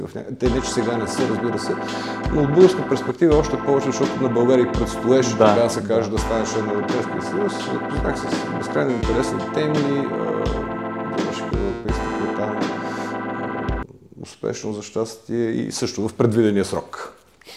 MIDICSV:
0, 0, Header, 1, 4, 480
1, 0, Start_track
1, 0, Key_signature, 0, "minor"
1, 0, Tempo, 714286
1, 310, Time_signature, 4, 2, 24, 8
1, 9293, End_track
2, 0, Start_track
2, 0, Title_t, "Tonewheel organ"
2, 0, Program_c, 0, 16
2, 299, Note_on_c, 0, 45, 92
2, 303, Note_on_c, 0, 55, 83
2, 308, Note_on_c, 0, 59, 84
2, 310, Note_on_c, 0, 60, 87
2, 315, Note_on_c, 0, 64, 104
2, 2081, Note_off_c, 0, 45, 0
2, 2083, Note_off_c, 0, 55, 0
2, 2085, Note_off_c, 0, 59, 0
2, 2086, Note_off_c, 0, 60, 0
2, 2089, Note_off_c, 0, 64, 0
2, 2223, Note_on_c, 0, 45, 94
2, 2227, Note_on_c, 0, 53, 88
2, 2231, Note_on_c, 0, 57, 79
2, 2235, Note_on_c, 0, 60, 79
2, 2238, Note_on_c, 0, 64, 99
2, 3885, Note_off_c, 0, 45, 0
2, 3888, Note_off_c, 0, 53, 0
2, 3889, Note_off_c, 0, 57, 0
2, 3892, Note_off_c, 0, 60, 0
2, 3893, Note_off_c, 0, 64, 0
2, 4137, Note_on_c, 0, 45, 99
2, 4142, Note_on_c, 0, 55, 84
2, 4146, Note_on_c, 0, 59, 83
2, 4150, Note_on_c, 0, 60, 89
2, 4152, Note_on_c, 0, 64, 107
2, 5920, Note_off_c, 0, 45, 0
2, 5923, Note_off_c, 0, 55, 0
2, 5924, Note_off_c, 0, 59, 0
2, 5926, Note_off_c, 0, 60, 0
2, 5928, Note_off_c, 0, 64, 0
2, 6061, Note_on_c, 0, 45, 97
2, 6065, Note_on_c, 0, 53, 85
2, 6070, Note_on_c, 0, 57, 82
2, 6072, Note_on_c, 0, 60, 82
2, 6077, Note_on_c, 0, 64, 102
2, 7724, Note_off_c, 0, 45, 0
2, 7726, Note_off_c, 0, 53, 0
2, 7729, Note_off_c, 0, 57, 0
2, 7730, Note_off_c, 0, 60, 0
2, 7732, Note_off_c, 0, 64, 0
2, 7980, Note_on_c, 0, 45, 98
2, 7984, Note_on_c, 0, 55, 88
2, 7988, Note_on_c, 0, 59, 83
2, 7991, Note_on_c, 0, 60, 91
2, 7995, Note_on_c, 0, 64, 107
2, 9293, Note_off_c, 0, 45, 0
2, 9293, Note_off_c, 0, 55, 0
2, 9293, Note_off_c, 0, 59, 0
2, 9293, Note_off_c, 0, 60, 0
2, 9293, Note_off_c, 0, 64, 0
2, 9293, End_track
3, 0, Start_track
3, 0, Title_t, "Baritone saxophone"
3, 0, Program_c, 1, 67
3, 4150, Note_on_c, 1, 45, 107
3, 4452, Note_off_c, 1, 45, 0
3, 5966, Note_on_c, 1, 46, 90
3, 6051, Note_off_c, 1, 46, 0
3, 6069, Note_on_c, 1, 45, 105
3, 6263, Note_off_c, 1, 45, 0
3, 7752, Note_on_c, 1, 46, 89
3, 7945, Note_off_c, 1, 46, 0
3, 7989, Note_on_c, 1, 45, 107
3, 8291, Note_off_c, 1, 45, 0
3, 9293, End_track
4, 0, Start_track
4, 0, Title_t, "Drums"
4, 309, Note_on_c, 9, 36, 116
4, 309, Note_on_c, 9, 42, 103
4, 376, Note_off_c, 9, 36, 0
4, 376, Note_off_c, 9, 42, 0
4, 552, Note_on_c, 9, 42, 47
4, 619, Note_off_c, 9, 42, 0
4, 786, Note_on_c, 9, 42, 75
4, 793, Note_on_c, 9, 38, 116
4, 795, Note_on_c, 9, 40, 93
4, 853, Note_off_c, 9, 42, 0
4, 860, Note_off_c, 9, 38, 0
4, 862, Note_off_c, 9, 40, 0
4, 1264, Note_on_c, 9, 42, 91
4, 1331, Note_off_c, 9, 42, 0
4, 1501, Note_on_c, 9, 42, 52
4, 1517, Note_on_c, 9, 36, 87
4, 1568, Note_off_c, 9, 42, 0
4, 1584, Note_off_c, 9, 36, 0
4, 1747, Note_on_c, 9, 42, 77
4, 1752, Note_on_c, 9, 38, 117
4, 1754, Note_on_c, 9, 40, 99
4, 1814, Note_off_c, 9, 42, 0
4, 1819, Note_off_c, 9, 38, 0
4, 1821, Note_off_c, 9, 40, 0
4, 2227, Note_on_c, 9, 42, 108
4, 2228, Note_on_c, 9, 36, 111
4, 2294, Note_off_c, 9, 42, 0
4, 2296, Note_off_c, 9, 36, 0
4, 2704, Note_on_c, 9, 42, 72
4, 2712, Note_on_c, 9, 38, 119
4, 2714, Note_on_c, 9, 40, 93
4, 2772, Note_off_c, 9, 42, 0
4, 2779, Note_off_c, 9, 38, 0
4, 2781, Note_off_c, 9, 40, 0
4, 3184, Note_on_c, 9, 42, 91
4, 3190, Note_on_c, 9, 36, 94
4, 3251, Note_off_c, 9, 42, 0
4, 3257, Note_off_c, 9, 36, 0
4, 3668, Note_on_c, 9, 42, 76
4, 3673, Note_on_c, 9, 38, 117
4, 3675, Note_on_c, 9, 40, 105
4, 3735, Note_off_c, 9, 42, 0
4, 3740, Note_off_c, 9, 38, 0
4, 3742, Note_off_c, 9, 40, 0
4, 4147, Note_on_c, 9, 42, 107
4, 4148, Note_on_c, 9, 36, 116
4, 4214, Note_off_c, 9, 42, 0
4, 4216, Note_off_c, 9, 36, 0
4, 4391, Note_on_c, 9, 42, 47
4, 4458, Note_off_c, 9, 42, 0
4, 4624, Note_on_c, 9, 42, 76
4, 4631, Note_on_c, 9, 38, 115
4, 4633, Note_on_c, 9, 40, 93
4, 4691, Note_off_c, 9, 42, 0
4, 4698, Note_off_c, 9, 38, 0
4, 4700, Note_off_c, 9, 40, 0
4, 5104, Note_on_c, 9, 42, 92
4, 5171, Note_off_c, 9, 42, 0
4, 5356, Note_on_c, 9, 36, 86
4, 5423, Note_off_c, 9, 36, 0
4, 5586, Note_on_c, 9, 42, 76
4, 5592, Note_on_c, 9, 38, 120
4, 5593, Note_on_c, 9, 40, 104
4, 5653, Note_off_c, 9, 42, 0
4, 5659, Note_off_c, 9, 38, 0
4, 5661, Note_off_c, 9, 40, 0
4, 6067, Note_on_c, 9, 42, 105
4, 6068, Note_on_c, 9, 36, 114
4, 6134, Note_off_c, 9, 42, 0
4, 6135, Note_off_c, 9, 36, 0
4, 6312, Note_on_c, 9, 42, 47
4, 6379, Note_off_c, 9, 42, 0
4, 6546, Note_on_c, 9, 42, 76
4, 6553, Note_on_c, 9, 38, 114
4, 6555, Note_on_c, 9, 40, 93
4, 6613, Note_off_c, 9, 42, 0
4, 6621, Note_off_c, 9, 38, 0
4, 6622, Note_off_c, 9, 40, 0
4, 7024, Note_on_c, 9, 42, 91
4, 7030, Note_on_c, 9, 36, 92
4, 7092, Note_off_c, 9, 42, 0
4, 7097, Note_off_c, 9, 36, 0
4, 7509, Note_on_c, 9, 42, 77
4, 7514, Note_on_c, 9, 38, 121
4, 7516, Note_on_c, 9, 40, 102
4, 7576, Note_off_c, 9, 42, 0
4, 7581, Note_off_c, 9, 38, 0
4, 7583, Note_off_c, 9, 40, 0
4, 7751, Note_on_c, 9, 36, 93
4, 7818, Note_off_c, 9, 36, 0
4, 7988, Note_on_c, 9, 36, 115
4, 8056, Note_off_c, 9, 36, 0
4, 8472, Note_on_c, 9, 38, 114
4, 8474, Note_on_c, 9, 40, 95
4, 8540, Note_off_c, 9, 38, 0
4, 8542, Note_off_c, 9, 40, 0
4, 9197, Note_on_c, 9, 36, 89
4, 9264, Note_off_c, 9, 36, 0
4, 9293, End_track
0, 0, End_of_file